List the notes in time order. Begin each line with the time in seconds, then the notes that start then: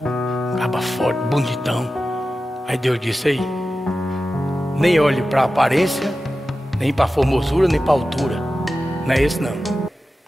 0.05 B2
0.53 F#3
1.00 D#4
1.95 F#4
3.38 F#3
3.86 F#2
4.34 C#3
4.81 G#3
5.77 C#4, snare
6.02 snare
6.25 high tom
6.49 high tom
6.73 mid tom
6.98 mid tom
7.22 C#3, floor tom
7.46 floor tom
7.70 E2 E3 F#3 G#3, kick, closed hi-hat
8.18 B2, closed hi-hat
8.67 E3, cross-stick, closed hi-hat
9.16 kick, closed hi-hat
9.65 G#3, closed hi-hat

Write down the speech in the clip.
caba forte, bonitão. Aí Deus disse aí, nem olhe para a aparência, nem para a formosura, nem para a altura. Não é esse não.